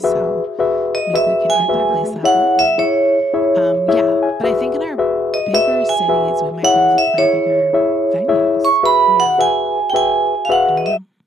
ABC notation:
X:1
M:4/4
L:1/16
Q:"Swing" 1/4=109
K:E
V:1 name="Vibraphone"
z6 d2 e2 g4 z2 | f2 e2 c8 z4 | z6 d2 e2 g4 z2 | f2 e2 c8 z2 c'2 |
b2 f2 g3- g/2 =g/2 ^g3- g/2 =f/2 ^f3/2 d/2 e2 |]
V:2 name="Reed electric piano"
[FGBe]2 z2 [FGBe]2 z2 [FGBe]2 z2 [FGBe]2 z2 | [EGce]2 z2 [EGce]2 z2 [EGce]2 z2 [EGce]2 g2 | [FGBe]2 z2 [FGBe]2 z2 [FGBe]2 z2 [FGBe]2 z2 | [EGce]2 z2 [EGce]2 z2 [EGce]2 z2 [EGce]2 z2 |
[FGBe]2 z2 [FGBe]2 z2 [FGBe]2 z2 [FGBe]2 z2 |]